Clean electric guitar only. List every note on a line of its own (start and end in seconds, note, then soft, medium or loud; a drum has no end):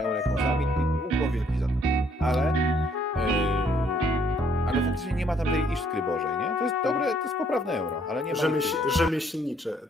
0.37 0.52 B3 medium
0.37 0.53 D#4 medium
0.37 0.53 F#4 medium
1.10 1.25 B3 medium
1.10 1.25 D#4 medium
1.10 1.26 F#4 medium
1.69 muted clean electric guitar stroke soft
1.82 1.97 B3 medium
1.82 1.98 D#4 medium
1.82 1.98 F#4 medium
2.55 2.70 B3 medium
2.55 2.70 D#4 medium
2.55 2.70 F#4 medium
3.27 3.42 B3 medium
3.27 3.42 E4 medium
3.27 3.43 G#4 loud
4.00 4.15 B3 medium
4.00 4.16 E4 medium
4.00 4.16 G#4 loud
4.73 4.88 B3 medium
4.73 4.88 E4 medium
4.73 4.88 G#4 medium
4.95 muted clean electric guitar stroke soft
5.45 5.60 B3 medium
5.45 5.60 E4 medium
5.45 5.61 G#4 medium